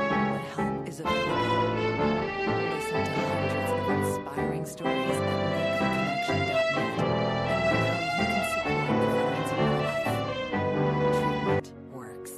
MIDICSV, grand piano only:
0, 0, Header, 1, 2, 480
1, 0, Start_track
1, 0, Key_signature, 0, "major"
1, 0, Tempo, 475436
1, 1052, Time_signature, 4, 2, 24, 8
1, 6824, Tempo, 470958
1, 11754, End_track
2, 0, Start_track
2, 0, Title_t, "Grand piano"
2, 0, Program_c, 0, 0
2, 100, Note_on_c, 0, 57, 63
2, 102, Note_on_c, 0, 52, 66
2, 104, Note_on_c, 0, 49, 70
2, 105, Note_on_c, 0, 37, 76
2, 105, Note_on_c, 0, 61, 61
2, 107, Note_on_c, 0, 67, 73
2, 301, Note_off_c, 0, 57, 0
2, 302, Note_off_c, 0, 52, 0
2, 303, Note_off_c, 0, 49, 0
2, 304, Note_off_c, 0, 37, 0
2, 304, Note_off_c, 0, 61, 0
2, 305, Note_off_c, 0, 67, 0
2, 579, Note_on_c, 0, 52, 46
2, 580, Note_on_c, 0, 37, 48
2, 582, Note_on_c, 0, 57, 38
2, 583, Note_on_c, 0, 49, 50
2, 584, Note_on_c, 0, 61, 37
2, 585, Note_on_c, 0, 67, 48
2, 777, Note_off_c, 0, 52, 0
2, 778, Note_off_c, 0, 37, 0
2, 779, Note_off_c, 0, 49, 0
2, 779, Note_off_c, 0, 57, 0
2, 780, Note_off_c, 0, 61, 0
2, 780, Note_off_c, 0, 67, 0
2, 1054, Note_on_c, 0, 57, 39
2, 1055, Note_on_c, 0, 50, 57
2, 1056, Note_on_c, 0, 38, 58
2, 1056, Note_on_c, 0, 62, 40
2, 1057, Note_on_c, 0, 53, 45
2, 1062, Note_on_c, 0, 69, 49
2, 1251, Note_off_c, 0, 57, 0
2, 1252, Note_off_c, 0, 50, 0
2, 1253, Note_off_c, 0, 38, 0
2, 1253, Note_off_c, 0, 53, 0
2, 1253, Note_off_c, 0, 62, 0
2, 1256, Note_off_c, 0, 69, 0
2, 1273, Note_on_c, 0, 53, 70
2, 1288, Note_on_c, 0, 57, 56
2, 1291, Note_on_c, 0, 45, 77
2, 1294, Note_on_c, 0, 33, 77
2, 1299, Note_on_c, 0, 62, 59
2, 1314, Note_on_c, 0, 69, 75
2, 1957, Note_off_c, 0, 53, 0
2, 1965, Note_off_c, 0, 57, 0
2, 1966, Note_off_c, 0, 45, 0
2, 1968, Note_off_c, 0, 33, 0
2, 1970, Note_off_c, 0, 62, 0
2, 1978, Note_off_c, 0, 69, 0
2, 1997, Note_on_c, 0, 50, 76
2, 1997, Note_on_c, 0, 57, 62
2, 1999, Note_on_c, 0, 38, 80
2, 1999, Note_on_c, 0, 53, 67
2, 2001, Note_on_c, 0, 62, 60
2, 2004, Note_on_c, 0, 69, 70
2, 2201, Note_off_c, 0, 50, 0
2, 2201, Note_off_c, 0, 57, 0
2, 2202, Note_off_c, 0, 38, 0
2, 2202, Note_off_c, 0, 53, 0
2, 2203, Note_off_c, 0, 62, 0
2, 2205, Note_off_c, 0, 69, 0
2, 2482, Note_on_c, 0, 53, 42
2, 2484, Note_on_c, 0, 57, 40
2, 2486, Note_on_c, 0, 33, 49
2, 2487, Note_on_c, 0, 45, 50
2, 2487, Note_on_c, 0, 62, 35
2, 2488, Note_on_c, 0, 69, 43
2, 2685, Note_off_c, 0, 53, 0
2, 2686, Note_off_c, 0, 57, 0
2, 2687, Note_off_c, 0, 33, 0
2, 2687, Note_off_c, 0, 45, 0
2, 2687, Note_off_c, 0, 62, 0
2, 2688, Note_off_c, 0, 69, 0
2, 2964, Note_on_c, 0, 52, 46
2, 2965, Note_on_c, 0, 67, 50
2, 2966, Note_on_c, 0, 60, 43
2, 2967, Note_on_c, 0, 31, 48
2, 2967, Note_on_c, 0, 43, 54
2, 2967, Note_on_c, 0, 55, 42
2, 3161, Note_off_c, 0, 52, 0
2, 3164, Note_off_c, 0, 67, 0
2, 3165, Note_off_c, 0, 31, 0
2, 3165, Note_off_c, 0, 43, 0
2, 3165, Note_off_c, 0, 60, 0
2, 3166, Note_off_c, 0, 55, 0
2, 3176, Note_on_c, 0, 52, 65
2, 3189, Note_on_c, 0, 55, 56
2, 3197, Note_on_c, 0, 31, 77
2, 3198, Note_on_c, 0, 43, 77
2, 3205, Note_on_c, 0, 60, 60
2, 3218, Note_on_c, 0, 67, 71
2, 3877, Note_off_c, 0, 52, 0
2, 3884, Note_off_c, 0, 55, 0
2, 3888, Note_off_c, 0, 31, 0
2, 3888, Note_off_c, 0, 43, 0
2, 3892, Note_off_c, 0, 60, 0
2, 3898, Note_off_c, 0, 67, 0
2, 3912, Note_on_c, 0, 55, 61
2, 3915, Note_on_c, 0, 43, 71
2, 3915, Note_on_c, 0, 50, 65
2, 3918, Note_on_c, 0, 31, 73
2, 3918, Note_on_c, 0, 59, 57
2, 3919, Note_on_c, 0, 67, 67
2, 4122, Note_off_c, 0, 55, 0
2, 4124, Note_off_c, 0, 43, 0
2, 4124, Note_off_c, 0, 50, 0
2, 4125, Note_off_c, 0, 59, 0
2, 4126, Note_off_c, 0, 31, 0
2, 4126, Note_off_c, 0, 67, 0
2, 4401, Note_on_c, 0, 50, 47
2, 4404, Note_on_c, 0, 59, 34
2, 4406, Note_on_c, 0, 38, 46
2, 4406, Note_on_c, 0, 55, 37
2, 4410, Note_on_c, 0, 67, 43
2, 4613, Note_off_c, 0, 50, 0
2, 4613, Note_off_c, 0, 59, 0
2, 4614, Note_off_c, 0, 38, 0
2, 4614, Note_off_c, 0, 55, 0
2, 4616, Note_off_c, 0, 67, 0
2, 4887, Note_on_c, 0, 55, 40
2, 4889, Note_on_c, 0, 36, 50
2, 4889, Note_on_c, 0, 48, 54
2, 4889, Note_on_c, 0, 52, 42
2, 4892, Note_on_c, 0, 60, 41
2, 4894, Note_on_c, 0, 67, 47
2, 5089, Note_off_c, 0, 52, 0
2, 5095, Note_off_c, 0, 55, 0
2, 5096, Note_off_c, 0, 36, 0
2, 5096, Note_off_c, 0, 48, 0
2, 5097, Note_off_c, 0, 60, 0
2, 5098, Note_off_c, 0, 67, 0
2, 5104, Note_on_c, 0, 52, 64
2, 5116, Note_on_c, 0, 55, 59
2, 5125, Note_on_c, 0, 43, 73
2, 5129, Note_on_c, 0, 31, 77
2, 5131, Note_on_c, 0, 60, 60
2, 5146, Note_on_c, 0, 67, 65
2, 5809, Note_off_c, 0, 52, 0
2, 5815, Note_off_c, 0, 55, 0
2, 5820, Note_off_c, 0, 43, 0
2, 5821, Note_off_c, 0, 31, 0
2, 5822, Note_off_c, 0, 60, 0
2, 5830, Note_off_c, 0, 67, 0
2, 5855, Note_on_c, 0, 48, 78
2, 5855, Note_on_c, 0, 52, 64
2, 5856, Note_on_c, 0, 55, 61
2, 5857, Note_on_c, 0, 36, 73
2, 5857, Note_on_c, 0, 60, 57
2, 5860, Note_on_c, 0, 67, 69
2, 6061, Note_off_c, 0, 36, 0
2, 6061, Note_off_c, 0, 48, 0
2, 6061, Note_off_c, 0, 52, 0
2, 6061, Note_off_c, 0, 55, 0
2, 6062, Note_off_c, 0, 60, 0
2, 6063, Note_off_c, 0, 67, 0
2, 6341, Note_on_c, 0, 31, 47
2, 6342, Note_on_c, 0, 52, 43
2, 6342, Note_on_c, 0, 55, 37
2, 6342, Note_on_c, 0, 60, 40
2, 6343, Note_on_c, 0, 43, 49
2, 6344, Note_on_c, 0, 67, 43
2, 6543, Note_off_c, 0, 31, 0
2, 6544, Note_off_c, 0, 52, 0
2, 6544, Note_off_c, 0, 55, 0
2, 6544, Note_off_c, 0, 60, 0
2, 6545, Note_off_c, 0, 43, 0
2, 6545, Note_off_c, 0, 67, 0
2, 6825, Note_on_c, 0, 52, 44
2, 6827, Note_on_c, 0, 57, 42
2, 6827, Note_on_c, 0, 60, 44
2, 6830, Note_on_c, 0, 45, 52
2, 6832, Note_on_c, 0, 33, 56
2, 6833, Note_on_c, 0, 67, 47
2, 7021, Note_off_c, 0, 52, 0
2, 7026, Note_off_c, 0, 57, 0
2, 7026, Note_off_c, 0, 60, 0
2, 7028, Note_off_c, 0, 45, 0
2, 7029, Note_off_c, 0, 33, 0
2, 7030, Note_off_c, 0, 67, 0
2, 7036, Note_on_c, 0, 52, 65
2, 7050, Note_on_c, 0, 57, 59
2, 7057, Note_on_c, 0, 40, 80
2, 7058, Note_on_c, 0, 28, 75
2, 7066, Note_on_c, 0, 60, 61
2, 7080, Note_on_c, 0, 67, 73
2, 7732, Note_off_c, 0, 52, 0
2, 7739, Note_off_c, 0, 57, 0
2, 7743, Note_off_c, 0, 28, 0
2, 7743, Note_off_c, 0, 40, 0
2, 7747, Note_off_c, 0, 60, 0
2, 7754, Note_off_c, 0, 67, 0
2, 7789, Note_on_c, 0, 57, 58
2, 7790, Note_on_c, 0, 52, 72
2, 7792, Note_on_c, 0, 45, 86
2, 7794, Note_on_c, 0, 60, 66
2, 7794, Note_on_c, 0, 67, 71
2, 7795, Note_on_c, 0, 33, 81
2, 7987, Note_off_c, 0, 57, 0
2, 7988, Note_off_c, 0, 45, 0
2, 7988, Note_off_c, 0, 52, 0
2, 7989, Note_off_c, 0, 60, 0
2, 7990, Note_off_c, 0, 33, 0
2, 7990, Note_off_c, 0, 67, 0
2, 8270, Note_on_c, 0, 52, 46
2, 8273, Note_on_c, 0, 57, 40
2, 8274, Note_on_c, 0, 28, 50
2, 8276, Note_on_c, 0, 40, 52
2, 8278, Note_on_c, 0, 60, 41
2, 8281, Note_on_c, 0, 67, 45
2, 8467, Note_off_c, 0, 52, 0
2, 8469, Note_off_c, 0, 28, 0
2, 8469, Note_off_c, 0, 57, 0
2, 8471, Note_off_c, 0, 40, 0
2, 8471, Note_off_c, 0, 60, 0
2, 8473, Note_off_c, 0, 67, 0
2, 8758, Note_on_c, 0, 50, 58
2, 8761, Note_on_c, 0, 57, 43
2, 8762, Note_on_c, 0, 66, 54
2, 8763, Note_on_c, 0, 38, 55
2, 8763, Note_on_c, 0, 60, 46
2, 8952, Note_off_c, 0, 50, 0
2, 8952, Note_off_c, 0, 57, 0
2, 8953, Note_off_c, 0, 38, 0
2, 8953, Note_off_c, 0, 60, 0
2, 8953, Note_off_c, 0, 66, 0
2, 8975, Note_on_c, 0, 50, 69
2, 8989, Note_on_c, 0, 57, 68
2, 8995, Note_on_c, 0, 33, 77
2, 8999, Note_on_c, 0, 45, 84
2, 9005, Note_on_c, 0, 60, 63
2, 9018, Note_on_c, 0, 66, 81
2, 9653, Note_off_c, 0, 50, 0
2, 9660, Note_off_c, 0, 57, 0
2, 9663, Note_off_c, 0, 33, 0
2, 9665, Note_off_c, 0, 45, 0
2, 9668, Note_off_c, 0, 60, 0
2, 9674, Note_off_c, 0, 66, 0
2, 9702, Note_on_c, 0, 50, 81
2, 9706, Note_on_c, 0, 57, 67
2, 9707, Note_on_c, 0, 38, 80
2, 9709, Note_on_c, 0, 60, 64
2, 9713, Note_on_c, 0, 66, 76
2, 9898, Note_off_c, 0, 57, 0
2, 9899, Note_off_c, 0, 38, 0
2, 9899, Note_off_c, 0, 60, 0
2, 9901, Note_off_c, 0, 50, 0
2, 9901, Note_off_c, 0, 66, 0
2, 10180, Note_on_c, 0, 50, 47
2, 10180, Note_on_c, 0, 57, 39
2, 10183, Note_on_c, 0, 45, 54
2, 10183, Note_on_c, 0, 60, 42
2, 10183, Note_on_c, 0, 66, 51
2, 10187, Note_on_c, 0, 33, 49
2, 10375, Note_off_c, 0, 50, 0
2, 10375, Note_off_c, 0, 57, 0
2, 10377, Note_off_c, 0, 45, 0
2, 10377, Note_off_c, 0, 60, 0
2, 10377, Note_off_c, 0, 66, 0
2, 10379, Note_off_c, 0, 33, 0
2, 10663, Note_on_c, 0, 50, 51
2, 10667, Note_on_c, 0, 55, 41
2, 10668, Note_on_c, 0, 31, 58
2, 10669, Note_on_c, 0, 43, 52
2, 10670, Note_on_c, 0, 59, 42
2, 10672, Note_on_c, 0, 67, 52
2, 10858, Note_off_c, 0, 50, 0
2, 10860, Note_off_c, 0, 55, 0
2, 10861, Note_off_c, 0, 31, 0
2, 10862, Note_off_c, 0, 43, 0
2, 10862, Note_off_c, 0, 59, 0
2, 10863, Note_off_c, 0, 67, 0
2, 10878, Note_on_c, 0, 50, 84
2, 10890, Note_on_c, 0, 55, 64
2, 10895, Note_on_c, 0, 38, 79
2, 10907, Note_on_c, 0, 59, 57
2, 10919, Note_on_c, 0, 67, 76
2, 11581, Note_off_c, 0, 55, 0
2, 11584, Note_off_c, 0, 38, 0
2, 11585, Note_off_c, 0, 50, 0
2, 11590, Note_off_c, 0, 59, 0
2, 11596, Note_off_c, 0, 67, 0
2, 11610, Note_on_c, 0, 50, 61
2, 11614, Note_on_c, 0, 55, 61
2, 11615, Note_on_c, 0, 59, 57
2, 11615, Note_on_c, 0, 67, 70
2, 11616, Note_on_c, 0, 43, 77
2, 11617, Note_on_c, 0, 31, 74
2, 11754, Note_off_c, 0, 31, 0
2, 11754, Note_off_c, 0, 43, 0
2, 11754, Note_off_c, 0, 50, 0
2, 11754, Note_off_c, 0, 55, 0
2, 11754, Note_off_c, 0, 59, 0
2, 11754, Note_off_c, 0, 67, 0
2, 11754, End_track
0, 0, End_of_file